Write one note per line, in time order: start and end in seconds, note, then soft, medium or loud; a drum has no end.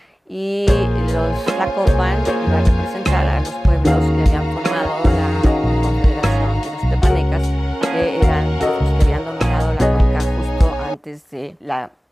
0.67 1.36 A#1 medium
0.67 1.58 A#3 medium
0.67 3.81 F4 medium
0.67 1.58 G#4 medium
0.67 1.58 C5 medium
0.67 3.81 C#5 medium
0.67 1.59 C#5 medium
0.67 3.82 G#5 medium
0.67 kick medium
0.67 closed hi-hat medium
1.08 closed hi-hat medium
1.46 1.66 G#3 medium
1.46 1.67 C#4 medium
1.46 1.67 F4 medium
1.46 1.67 C5 medium
1.46 cross-stick loud
1.46 closed hi-hat medium
1.67 muted fingered electric bass stroke soft
1.85 2.21 C2 medium
1.85 2.16 A#3 medium
1.85 2.17 G#4 medium
1.85 2.17 C5 medium
1.85 2.18 C#5 medium
1.85 kick medium
1.85 closed hi-hat medium
2.25 3.46 A#3 medium
2.25 3.47 G#4 medium
2.25 3.47 C5 medium
2.25 3.48 C#5 medium
2.25 muted fingered electric bass stroke soft
2.25 closed hi-hat medium
2.47 2.81 F2 medium
2.65 kick medium
2.65 closed hi-hat medium
3.05 3.40 C#2 medium
3.05 3.25 G#3 medium
3.05 3.26 C#4 medium
3.05 3.26 F4 medium
3.05 3.26 C5 medium
3.05 cross-stick medium
3.05 closed hi-hat medium
3.45 closed hi-hat medium
3.65 3.82 C#2 medium
3.65 kick medium
3.85 4.54 D#2 medium
3.85 4.75 D#3 medium
3.85 4.75 C#4 medium
3.85 4.76 F#4 medium
3.85 6.99 F#4 medium
3.85 4.76 G#4 medium
3.85 6.99 F5 medium
3.85 4.76 F5 medium
3.85 6.99 A#5 medium
3.85 closed hi-hat medium
4.26 kick medium
4.26 closed hi-hat medium
4.64 4.84 F#3 medium
4.64 4.84 C#4 medium
4.64 4.84 F4 medium
4.64 4.85 G#4 medium
4.64 cross-stick medium
4.64 closed hi-hat medium
4.85 muted fingered electric bass stroke soft
5.04 5.39 F2 medium
5.04 5.34 D#3 medium
5.04 5.35 C#4 medium
5.04 5.35 F#4 medium
5.04 5.35 G#4 medium
5.04 5.36 F5 medium
5.04 kick medium
5.04 open hi-hat soft
5.43 6.64 D#3 medium
5.43 6.64 C#4 medium
5.43 6.65 F#4 medium
5.43 6.65 G#4 medium
5.43 6.65 D#5 medium
5.43 kick medium
5.43 closed hi-hat medium
5.64 5.98 A#1 medium
5.83 closed hi-hat medium
6.04 kick medium
6.23 6.57 G#1 medium
6.23 6.42 F#3 medium
6.23 6.43 C#4 medium
6.23 6.43 F4 medium
6.23 6.43 G#4 medium
6.23 cross-stick medium
6.23 closed hi-hat medium
6.63 closed hi-hat medium
6.83 7.00 B1 medium
7.02 7.71 C#2 medium
7.02 9.77 C#4 medium
7.02 7.92 F#4 medium
7.02 7.09 G#4 medium
7.02 9.77 A#4 medium
7.02 9.77 F#5 medium
7.02 7.94 F#5 medium
7.02 kick medium
7.02 closed hi-hat medium
7.10 7.96 A#4 medium
7.43 closed hi-hat medium
7.81 8.01 F3 medium
7.81 8.01 A#3 medium
7.81 8.02 C#4 medium
7.81 8.02 G#4 medium
7.81 cross-stick medium
7.81 closed hi-hat medium
8.01 muted fingered electric bass stroke soft
8.20 8.56 D#2 medium
8.20 8.51 F#4 medium
8.20 8.52 A#4 medium
8.20 8.53 F5 medium
8.20 kick medium
8.20 closed hi-hat medium
8.60 9.80 F#4 medium
8.60 8.68 A4 medium
8.60 9.81 D#5 medium
8.60 muted fingered electric bass stroke soft
8.60 closed hi-hat medium
8.68 9.84 A#4 medium
8.80 9.15 C#2 medium
9.00 kick medium
9.00 cross-stick soft
9.00 closed hi-hat medium
9.40 9.75 A#1 medium
9.40 9.60 F3 medium
9.40 9.60 A#3 medium
9.40 9.60 C#4 medium
9.40 9.61 G#4 medium
9.40 cross-stick loud
9.40 closed hi-hat medium
9.60 closed hi-hat soft
9.79 10.82 B1 medium
9.79 10.94 B3 medium
9.79 10.94 D#4 medium
9.79 10.94 G#4 medium
9.79 10.94 C#5 medium
9.79 10.94 D#5 medium
9.79 10.94 G#5 medium
9.79 closed hi-hat medium
10.00 kick medium
10.20 closed hi-hat medium
10.60 kick medium
10.60 closed hi-hat medium